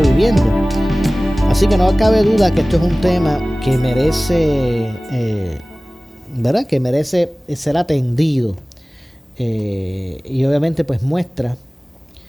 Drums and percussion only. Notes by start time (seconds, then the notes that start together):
0.04 kick, closed hi-hat
0.37 kick, closed hi-hat
0.71 closed hi-hat
0.90 snare
1.04 snare, closed hi-hat, shaker
1.37 closed hi-hat
1.71 closed hi-hat
1.89 closed hi-hat
2.04 kick, closed hi-hat
2.23 snare
2.38 closed hi-hat, shaker
2.57 snare
2.71 kick, closed hi-hat
2.90 snare
3.72 shaker
5.04 shaker
6.38 shaker
7.71 shaker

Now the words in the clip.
viviendo. Así que no cabe duda que esto es un tema que merece, eh, ¿verdad? Que merece ser atendido. Eh, y obviamente pues muestra